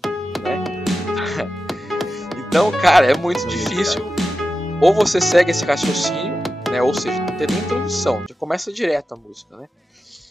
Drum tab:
SD |--------o-------|--------o-------|--------o-------|--------o-------|
BD |o--o--o---------|o--o--o-------o-|o--o--o---------|o--o--o-------o-|

SD |--------o-------|
BD |o--o--o---------|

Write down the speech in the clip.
Né? Então, cara, é muito Olha difícil. Ou você segue esse raciocínio, né? Ou seja, não tem nem introdução, já começa direto a música, né?